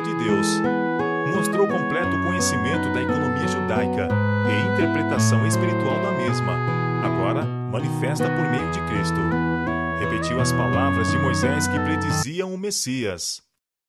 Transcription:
0.00 2.00 E3 soft
0.00 0.31 G#4 soft
0.28 0.85 G#3 soft
0.28 0.67 A4 soft
0.64 1.20 B3 soft
0.64 1.02 B4 soft
0.99 1.55 G#4 soft
0.99 1.52 C#5 soft
1.34 1.90 G#3 soft
1.53 1.72 D#5 soft
1.69 2.04 B3 soft
1.69 2.76 C#5 medium
2.03 4.05 F#2 soft
2.39 2.94 B3 soft
2.74 3.28 D#4 soft
2.74 3.10 B4 medium
3.08 3.62 B3 soft
3.08 3.75 A4 soft
3.42 3.96 F#3 soft
3.76 4.09 B3 soft
4.09 5.13 G#2 soft
4.09 5.12 B4 medium
4.45 4.79 B3 soft
4.80 5.13 B3 soft
4.80 5.13 E4 soft
5.16 6.25 A2 soft
5.16 5.54 C#5 medium
5.52 5.88 F#3 soft
5.52 6.30 C5 medium
5.90 6.24 F#3 soft
5.90 6.25 E4 soft
6.27 7.38 B2 soft
6.27 7.42 G#4 soft
6.67 7.03 E3 soft
7.04 7.38 E3 soft
7.04 7.38 E4 soft
7.42 8.55 B2 soft
7.79 8.18 D#3 soft
8.19 8.54 D#3 soft
8.19 8.55 B3 soft
8.19 8.60 F#4 soft
8.58 10.70 E2 soft
8.58 8.97 G#4 soft
8.95 9.53 E3 soft
8.95 9.32 A4 soft
9.31 9.89 B3 soft
9.31 9.69 B4 soft
9.67 10.24 E4 soft
9.67 10.23 C#5 soft
10.03 10.60 E3 soft
10.22 10.39 D#5 soft
10.39 10.74 B2 soft
10.39 11.45 C#5 medium
10.73 12.23 F#2 soft
11.08 11.63 D#3 soft
11.43 11.96 B3 soft
11.43 11.78 B4 medium
11.76 12.23 D#4 soft
11.76 12.23 A4 medium
12.10 12.23 D#3 soft

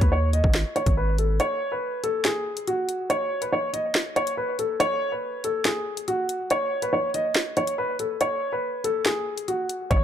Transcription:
0.01 0.42 D#2 loud
0.01 0.09 B4 medium
0.01 kick medium
0.01 closed hi-hat medium
0.12 0.28 C#5 medium
0.33 0.73 D#5 medium
0.33 closed hi-hat medium
0.44 0.64 G#1 loud
0.44 kick loud
0.54 snare loud
0.76 0.92 C#5 medium
0.76 closed hi-hat medium
0.86 1.40 G#1 loud
0.86 kick medium
0.86 closed hi-hat medium
0.97 1.13 B4 medium
1.18 1.35 A4 medium
1.18 closed hi-hat medium
1.40 1.70 C#5 medium
1.40 closed hi-hat medium
1.72 2.02 B4 medium
2.04 2.20 A4 medium
2.04 closed hi-hat medium
2.25 2.65 G#4 medium
2.25 snare loud
2.25 closed hi-hat medium
2.57 closed hi-hat medium
2.67 3.07 F#4 medium
2.67 closed hi-hat medium
2.89 closed hi-hat medium
3.10 3.40 C#5 medium
3.10 closed hi-hat medium
3.42 3.50 B4 medium
3.42 closed hi-hat medium
3.53 3.69 C#5 medium
3.73 4.14 D#5 medium
3.73 closed hi-hat medium
3.95 snare loud
4.16 4.32 C#5 medium
4.16 closed hi-hat medium
4.27 closed hi-hat medium
4.37 4.53 B4 medium
4.59 4.75 A4 medium
4.59 closed hi-hat medium
4.80 5.10 C#5 loud
4.80 closed hi-hat medium
5.12 5.42 B4 medium
5.44 5.60 A4 medium
5.44 closed hi-hat medium
5.65 6.05 G#4 medium
5.65 snare loud
5.65 closed hi-hat medium
5.97 closed hi-hat medium
6.08 6.48 F#4 medium
6.08 closed hi-hat medium
6.29 closed hi-hat medium
6.50 6.81 C#5 loud
6.50 closed hi-hat medium
6.82 6.90 B4 medium
6.82 closed hi-hat medium
6.93 7.09 C#5 medium
7.14 7.54 D#5 medium
7.14 closed hi-hat medium
7.35 snare loud
7.57 7.73 C#5 medium
7.57 closed hi-hat medium
7.67 closed hi-hat medium
7.78 7.94 B4 medium
7.99 8.15 A4 medium
7.99 closed hi-hat medium
8.21 8.51 C#5 medium
8.21 closed hi-hat medium
8.52 8.82 B4 medium
8.84 9.00 A4 medium
8.84 closed hi-hat medium
9.06 9.46 G#4 medium
9.06 snare loud
9.06 closed hi-hat medium
9.38 closed hi-hat medium
9.48 9.88 F#4 medium
9.48 closed hi-hat medium
9.69 closed hi-hat medium
9.91 10.04 G#1 loud
9.91 10.04 C#5 medium
9.91 kick loud
9.91 closed hi-hat medium

